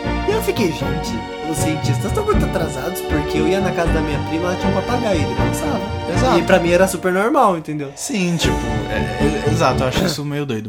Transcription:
Already playing: A#3 D4 F4 A#4 D5 F5
0.04 A#1 A#2 D4, taiko
0.30 A#1 A#2 A#3
0.55 A#1 A#2 F3
0.81 F#1 F#2 A#3 C#4 F#4 A#4 F#5, taiko
1.06 F#1 F#2 A#3
1.57 F#1 F#2 C#4, taiko mid
1.82 F#1 F#2 A#3, taiko mid
2.07 F#1 F#2 F#3, taiko low
2.33 D2 A3 D4 F#4 A4 D5, taiko
2.58 D2 A3
3.10 D2 D4, taiko
3.35 D2 A3
3.61 D2 F#3
3.86 G1 G2 A#3 D4 G4 A#4 G5, taiko
4.11 G1 G2 A#3, taiko low-mid
4.38 taiko low-mid
4.62 G1 G2 D4, taiko
4.87 G1 G2 A#3
5.13 G1 G2 G3, taiko low-mid
5.38 A#1 A#2 D4 F4, taiko
5.64 A#1 A#2 A#3, taiko low-mid
5.90 taiko low-mid
6.14 A#1 A#2 D4 F5, taiko
6.40 A#1 A#2 A#3
6.65 A#1 A#2 F3, taiko low-mid
6.91 cymbal swell
8.42 D2 D4 F#4 A4 D5 F#5, taiko, impact
8.68 D2 D4 A4, taiko mid
8.93 D2 A3 D4 F#4 A4, taiko mid
9.19 D2 D4 A4, taiko
9.44 D2 D4 A4, taiko mid
9.70 D2 A3 D4 F#4 A4, taiko mid
9.96 G2 D4 G4

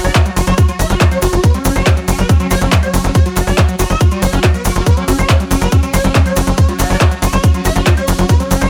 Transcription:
Already playing: F#3 F#4
0.04 F#1 F#3 D5, open hi-hat, cabasa
0.15 F#3 F#4, kick, clap, closed hi-hat, cabasa
0.26 G3, closed hi-hat, cabasa
0.36 F#1 F#3 F#4, open hi-hat, ride, cabasa
0.47 F#1 F#3 C#5, closed hi-hat, cabasa
0.58 F#4, kick, closed hi-hat, cabasa
0.68 F#3 F#4, closed hi-hat, cabasa
0.79 F#1 F#3 E5, open hi-hat, ride, cabasa
0.90 F#1 G3 F#4, closed hi-hat, cabasa
1.01 F#3 F#4, kick, clap, closed hi-hat, cabasa
1.11 F#3 C#5, closed hi-hat, cabasa
1.22 F#1 F#4, open hi-hat, ride, cabasa
1.33 F#1 F#3 F#4, closed hi-hat, cabasa
1.44 F#3 B4, kick, closed hi-hat, cabasa
1.54 G3 C#4, closed hi-hat, cabasa
1.65 F#1 F#3 C#4, open hi-hat, ride, cabasa
1.76 F#1 F#3 C#5, closed hi-hat, cabasa
1.86 C#4 F#4, kick, clap, closed hi-hat, cabasa
1.97 F#3, closed hi-hat, cabasa
2.08 F#1 F#3 C#4, open hi-hat, ride, cabasa
2.19 F#1 G3 B4, closed hi-hat, cabasa
2.29 F#3 C#4, kick, closed hi-hat, cabasa
2.40 F#3 C#4, closed hi-hat, cabasa
2.51 F#1 A#3 F#4 C#5, open hi-hat, ride, cabasa
2.61 F#1 F#3 A#3 C#4, closed hi-hat, cabasa
2.72 F#3 C#4, kick, clap, closed hi-hat, cabasa
2.83 G3 C#5, closed hi-hat, cabasa
2.94 F#1 F#3 C#4, open hi-hat, ride, cabasa
3.04 F#1 F#3 C#4, closed hi-hat, cabasa
3.15 F#4 C#5, kick, closed hi-hat, cabasa
3.26 F#3 F#4, closed hi-hat, cabasa
3.36 F#1 F#3 F#4, clap, open hi-hat, ride, cabasa
3.47 F#1 G3 D5, open hi-hat, cabasa
3.58 F#3 F#4, kick, clap, closed hi-hat, cabasa
3.69 F#3, closed hi-hat, cabasa
3.79 F#1 F#3 F#4, open hi-hat, ride, cabasa
3.90 F#1 F#3 E5, closed hi-hat, cabasa
4.00 F#3 F#4, kick, closed hi-hat, cabasa
4.11 G3 F#4, closed hi-hat, cabasa
4.22 F#1 F#3 C#5, open hi-hat, ride, cabasa
4.33 F#1 C#4 F#4, closed hi-hat, cabasa
4.44 F#4, kick, clap, closed hi-hat, cabasa
4.54 F#3 B4, closed hi-hat, cabasa
4.65 F#1 G3 A#3 F#4, open hi-hat, ride, cabasa
4.75 F#1 F#3 F#4, closed hi-hat, cabasa
4.86 F#3 C#4 B4, kick, closed hi-hat, cabasa
4.97 F#3 C#4, closed hi-hat, cabasa
5.08 F#1 C#4 F#4, open hi-hat, ride, cabasa
5.19 F#1 F#3 C#5, closed hi-hat, cabasa
5.29 F#3 C#4, kick, clap, closed hi-hat, cabasa
5.40 G3, closed hi-hat, cabasa
5.51 F#1 F#3 C#4, open hi-hat, ride, cabasa
5.61 F#1 F#3 B4, closed hi-hat, cabasa
5.72 C#4 F#4, kick, closed hi-hat, cabasa
5.83 F#3 C#4, closed hi-hat, cabasa
5.94 F#1 F#3 A#3 C#5, open hi-hat, ride, cabasa
6.04 F#1 G3 A#3 C#4, closed hi-hat, cabasa
6.15 F#3 C#4, kick, clap, closed hi-hat, cabasa
6.26 F#3 C#5, closed hi-hat, cabasa
6.36 F#1 C#4 F#4, open hi-hat, ride, cabasa
6.47 F#1 F#3 C#4, closed hi-hat, cabasa
6.58 F#3 C#5, kick, closed hi-hat, cabasa
6.68 G3 F#4, closed hi-hat, cabasa
6.79 F#1 F#3 F#4, clap, open hi-hat, ride, cabasa
6.90 F#1 F#3 D5, open hi-hat, cabasa
7.01 F#4, kick, clap, closed hi-hat, cabasa
7.11 F#3, closed hi-hat, cabasa
7.22 F#1 F#3 F#4, open hi-hat, ride, cabasa
7.33 F#1 G3 C#5, closed hi-hat, cabasa
7.44 F#3 F#4, kick, closed hi-hat, cabasa
7.54 F#3 F#4, closed hi-hat, cabasa
7.65 F#1 F#4 E5, open hi-hat, ride, cabasa
7.76 F#1 F#3 F#4, closed hi-hat, cabasa
7.86 F#3 F#4, kick, clap, closed hi-hat, cabasa
7.97 G3 C#5, closed hi-hat, cabasa
8.08 F#1 F#3 F#4, open hi-hat, ride, cabasa
8.18 F#1 F#3 F#4, closed hi-hat, cabasa
8.29 F#4 B4, kick, closed hi-hat, cabasa
8.40 F#3 C#4, closed hi-hat, cabasa
8.51 F#1 F#3 C#4, open hi-hat, ride, cabasa
8.61 F#1 G3 C#5, closed hi-hat, cabasa

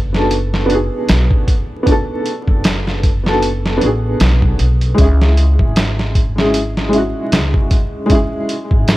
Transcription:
Already playing: F#1 B3 D4 F#4 A4
0.13 B3 D4 F#4, snare
0.17 A4
0.31 closed hi-hat
0.54 snare
0.66 B3 D4, closed hi-hat
0.72 F#4 G#4
1.09 B1, snare, closed hi-hat
1.31 kick
1.48 kick, closed hi-hat
1.83 B3 D4, kick, closed hi-hat
1.88 F#4 A4
2.26 closed hi-hat
2.48 F#1, kick
2.64 snare, closed hi-hat
2.87 snare
3.03 kick, closed hi-hat
3.24 B3 D4 F#4, snare
3.28 A4
3.42 closed hi-hat
3.66 snare
3.77 B3 D4, closed hi-hat
3.82 A1 F#4
3.86 G#4
4.20 B1, snare, closed hi-hat
4.42 kick
4.59 B1, closed hi-hat
4.81 closed hi-hat
4.95 C#2 G#3 C#4, kick, closed hi-hat
5.00 E4 G#4
5.21 snare
5.37 closed hi-hat
5.59 G#1, kick
5.76 snare, closed hi-hat
5.99 snare
6.15 kick, closed hi-hat
6.36 G#3 C#4 E4, snare
6.40 G#4
6.54 closed hi-hat
6.77 snare
6.89 G#3 C#4, closed hi-hat
6.95 E4 F#4
7.32 C#2, snare, closed hi-hat
7.54 kick
7.71 kick, closed hi-hat
8.06 G#3 C#4, kick, closed hi-hat
8.12 E4 G#4
8.49 closed hi-hat
8.71 G#1, kick
8.88 snare, closed hi-hat

